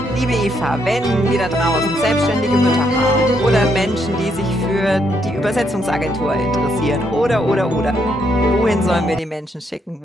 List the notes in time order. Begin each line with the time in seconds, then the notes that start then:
0.05 B1 B3 B4 B5
0.30 E4 G4
0.54 B1 D#4
0.78 F#4
1.02 E1 G3 G4 G5
1.25 B3 E4 G4 B4 B5
1.50 B1 E4 E5 E6
1.73 E4 G4
1.96 G1 D4 D5 D6
2.21 E4 G4
2.31 C4 C5 C6
2.43 G1 B3 B4 B5
2.68 E4 G4
2.91 G#1 C4 C5 C6
3.16 D4 E4
3.27 B3 B4 B5
3.38 B1 G3 G4 G5
3.63 C4 D#4
3.75 F#3 F#4 F#5
3.87 E2 E3 E4 E5
4.13 B3 E4
4.36 B1 F#3 A3 A5
4.62 B3 E4
4.85 G2 D3 G3 G5
5.09 D3 F#3 D4 G4 B4 F#5
5.21 C3 E3 E5
5.33 D2 B2 D3 D5
5.58 D4 G4 B4
5.81 B1 D3 G3 G5
6.05 F#3 A3 D4 G4 B4 A5
6.17 G3 B3 B5
6.29 B1 G3 B3 B5
6.53 D4 G4 B4
6.76 A1 E3 A3 A5
6.99 E3 G3 E4 A4 C5 G5
7.12 D3 F#3 F#5
7.24 E1 C3 E3 E5
7.47 E4 A4 C5
7.70 C2 E3 A3 A5
7.93 G3 B3 E4 A4 E5 B5
8.04 A3 C4 C6
8.17 C2 G3 B3 B5
8.41 E4 A4 E5
8.64 E2 F#3 A3 A5
8.87 E3 G3 E4 G4 E5 G5
9.00 D3 F#3 F#5
9.10 B1 B2 E3 E5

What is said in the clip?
Liebe Eva, wenn wir da draußen selbstständige Mütter haben oder Menschen, die sich für die Übersetzungsagentur interessieren oder, oder, oder, wohin sollen wir die Menschen schicken?